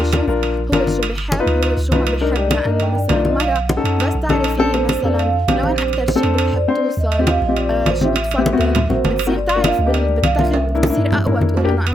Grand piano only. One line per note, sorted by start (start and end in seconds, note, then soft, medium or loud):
0.13 0.24 D4 medium
0.13 0.24 F4 medium
0.13 0.24 A#4 medium
0.28 0.59 D4 medium
0.28 0.59 F4 medium
0.28 0.59 A#4 loud
0.72 1.02 D4 medium
0.72 1.02 F4 medium
0.72 1.02 A#4 loud
1.39 1.76 D#4 medium
1.39 1.76 F4 medium
1.39 1.76 B4 loud
1.91 2.12 D#4 medium
1.91 2.12 F4 medium
1.91 2.13 B4 medium
2.21 2.31 D4 medium
2.21 2.32 D#4 medium
2.21 2.32 A#4 loud
2.35 2.46 D4 medium
2.35 2.46 D#4 medium
2.35 2.46 G4 medium
2.50 2.61 D4 medium
2.50 2.61 D#4 medium
2.50 2.61 A#4 medium
2.65 2.97 D4 medium
2.65 2.97 D#4 medium
2.65 2.97 A#4 medium
3.10 3.40 D4 medium
3.10 3.40 D#4 medium
3.10 3.40 F4 medium
3.76 4.13 C#4 medium
3.76 4.13 D#4 medium
3.76 4.14 A4 medium
4.29 4.50 C#4 medium
4.29 4.50 D#4 medium
4.29 4.51 A4 medium
4.29 4.57 D#5 medium
4.58 4.69 C4 medium
4.58 4.69 D4 medium
4.58 4.70 A4 loud
4.74 4.84 C4 medium
4.74 4.84 D4 medium
4.74 4.85 A4 medium
4.88 4.99 C4 medium
4.88 4.99 D4 medium
4.88 5.00 A4 medium
5.04 5.35 C4 medium
5.04 5.35 D4 medium
5.04 5.36 A4 medium
5.48 5.90 C4 medium
5.48 5.90 D4 medium
5.48 5.90 G4 medium
6.15 6.52 C4 medium
6.15 6.52 D4 medium
6.15 6.52 A4 medium
6.68 6.88 C4 medium
6.68 6.88 D4 medium
6.68 6.89 C5 medium
7.19 7.40 C4 medium
7.19 7.40 F4 medium
7.19 7.40 G4 medium
7.48 7.85 C4 medium
7.48 7.85 F4 medium
7.48 7.85 G4 medium
8.01 8.16 C4 medium
8.01 8.16 F4 medium
8.01 8.16 G4 medium
8.38 8.48 B3 medium
8.38 8.48 C4 medium
8.38 8.49 G4 medium
8.52 8.75 B3 medium
8.52 8.75 C4 medium
8.52 8.75 F#4 medium
8.89 9.15 A#3 medium
8.89 9.16 C4 medium
8.89 9.16 F#4 medium
9.26 9.34 A#3 medium
9.26 9.34 C4 medium
9.26 9.34 F#4 medium
9.56 9.77 A#3 medium
9.56 9.77 D4 medium
9.56 9.77 F4 medium
9.86 10.22 A#3 medium
9.86 10.23 D4 medium
9.86 10.23 G4 medium
10.38 10.53 A#3 medium
10.38 10.53 D4 medium
10.38 10.53 F4 medium
10.75 10.85 A#3 medium
10.75 10.85 D4 medium
10.75 10.86 E4 medium
10.90 11.16 A#3 medium
10.90 11.16 D4 medium
10.90 11.16 E4 medium
11.26 11.53 A#3 medium
11.26 11.53 D4 medium
11.26 11.53 E4 medium
11.64 11.71 A#3 medium
11.64 11.72 D4 medium
11.64 11.72 G4 medium